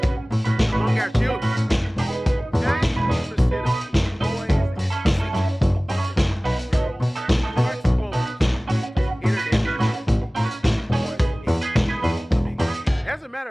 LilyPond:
<<
  \new Staff \with { instrumentName = "Clean electric guitar" } { \time 4/4 \key fis \dorian \tempo 4 = 108 <cis' fis' b'>8 r16 <cis' fis' b'>16 r16 <cis' fis' b'>16 <cis' fis' b'>8 r16 <cis' fis' b'>16 <cis' fis' b'>8 r8 <dis' gis' b'>16 <dis' gis' b'>16 | <dis' gis' b'>8 r16 <dis' gis' b'>16 r16 <dis' gis' b'>16 <dis' gis' b'>8 r16 <dis' a' b'>16 <dis' a' b'>8 r8 <dis' a' b'>8 | <cis' e' a'>8 r16 <cis' e' a'>16 r16 <cis' e' a'>16 <cis' e' a'>8 r8 <cis' e' a'>8 r8 <b dis' b'>8 | <b dis' a'>8 r16 <b dis' a'>16 r16 <b dis' a'>16 <b dis' a'>8 r8 <b dis' a'>8 r8 <cis' fis' cis''>8 |
<cis' fis' b'>8 r16 <cis' fis' b'>16 r16 <cis' fis' b'>16 <cis' fis' b'>8 r8 <cis' fis' b'>8 r8 <dis' gis' cis''>8 | <dis' gis' b'>8 r16 <dis' gis' b'>16 r16 <dis' gis' b'>16 <dis' gis' b'>8 r8 <dis' gis' b'>8 r4 | }
  \new Staff \with { instrumentName = "Double bass" } { \clef bass \time 4/4 \key fis \dorian r8 a,16 a,16 a,,16 a,,16 a,8 a,,8 a,16 a,16 fis,,8 e,,8~ | e,,8 e,16 e,16 e,,16 e,,16 e,8 b,,8 b,8 fis,,8 e,,8 | fis,,8 fis,8 fis,,8 fis,8 fis,,8 fis,8 fis,,8 b,,8~ | b,,8 b,8 b,,8 b,8 b,,8 b,8 b,,8 a,8~ |
a,8 a,8 a,,8 a,8 a,,8 a,8 a,,8 e,,8~ | e,,8 e,8 e,,8 e,8 e,,8 e,8 r4 | }
  \new DrumStaff \with { instrumentName = "Drums" } \drummode { \time 4/4 <hh bd>8 hho16 hh16 <hh bd sn>8 hho16 hh16 <hh bd>8 hho16 hh16 <hh bd sn>8 hho16 hh16 | <hh bd>8 hho16 hh16 <hh bd sn>8 <hho sn>16 hh16 <hh bd>8 hho16 hh16 <hh bd sn>8 hho16 hh16 | <hh bd>8 hho16 hh16 <hh bd sn>8 <hho sn>16 hh16 <hh bd>8 hho16 hh16 <hh bd sn>8 hho16 hh16 | <hh bd>8 hho16 hh16 <hh bd sn>8 hho16 hh16 <hh bd>8 hho16 hh16 <hh bd sn>8 hho16 hh16 |
<hh bd>8 hho16 hh16 <hh bd sn>8 <hho sn>16 hh16 <hh bd>8 hho16 hh16 <hh bd sn>8 hho16 hh16 | <hh bd>8 hho16 hh16 <hh bd sn>8 hho16 hh16 <hh bd>8 hho16 hh16 <cymc bd>4 | }
>>